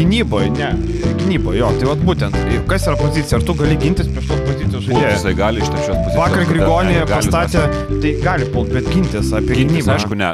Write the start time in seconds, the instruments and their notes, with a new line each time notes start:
0.06 fingered electric bass D2, long guiro
0.38 upright piano A3 D4 F#4, marimba B4, high conga, short guiro
0.55 marimba F4, high conga, short guiro
0.71 fingered electric bass A1, marimba E4, low conga, long guiro
0.87 marimba F4
1.03 fingered electric bass F#2, upright piano A3 D4 E4, marimba B4, high conga, short guiro
1.18 marimba F4, short guiro
1.35 fingered electric bass G1, marimba E4, long guiro
1.52 marimba G4
1.68 upright piano B3 D4 G4, marimba G4, high conga, short guiro
1.85 high conga, short guiro
2.01 fingered electric bass D2, low conga, long guiro
2.18 high conga
2.33 fingered electric bass B1, upright piano B3 D4 G4, short guiro
2.50 low conga, short guiro
2.67 fingered electric bass G1, long guiro
2.82 marimba D5
2.99 upright piano B3 D4 A4, marimba A#4, high conga, short guiro
3.15 short guiro
3.31 fingered electric bass D2, marimba A#4, low conga, long guiro
3.63 fingered electric bass B1, upright piano B3 D4 E4, marimba A#4, high conga, short guiro
3.80 marimba G4, short guiro
3.96 fingered electric bass C2, low conga, long guiro
4.29 upright piano C4 E4 G4, high conga, short guiro
4.46 high conga, short guiro
4.62 fingered electric bass G2, low conga, long guiro
4.94 fingered electric bass E2, upright piano C4 E4 A4, high conga, low conga, short guiro
5.10 short guiro
5.27 fingered electric bass D2, long guiro
5.60 upright piano D4 F#4 A4, high conga, short guiro
5.76 marimba D5, short guiro
5.93 fingered electric bass A1, marimba E5, low conga, long guiro
6.09 marimba D5
6.25 fingered electric bass F#2, upright piano D4 F#4 C5, high conga, short guiro
6.42 short guiro
6.58 fingered electric bass G1, marimba D5, long guiro
6.90 upright piano D4 G4 B4, high conga, short guiro
7.07 short guiro
7.23 fingered electric bass D2, low conga, long guiro
7.56 fingered electric bass B1, upright piano D4 G4 D5, high conga, low conga, short guiro
7.72 short guiro
7.89 fingered electric bass G1, marimba D4 G4, long guiro
8.06 marimba F#4 A4
8.21 upright piano D4 G4 B4, high conga, short guiro
8.37 marimba G4 B4, high conga, short guiro
8.54 fingered electric bass D2, marimba G4 B4, low conga, long guiro
8.71 marimba E4 G4
8.85 fingered electric bass B1, upright piano D4 G4 B4, high conga, short guiro
9.03 short guiro
9.19 fingered electric bass C2, marimba C4 E4, long guiro
9.36 marimba D4 F#4
9.52 upright piano C4 E4 G4, marimba E4 G4, high conga, short guiro
9.68 short guiro
9.85 fingered electric bass G2, low conga, long guiro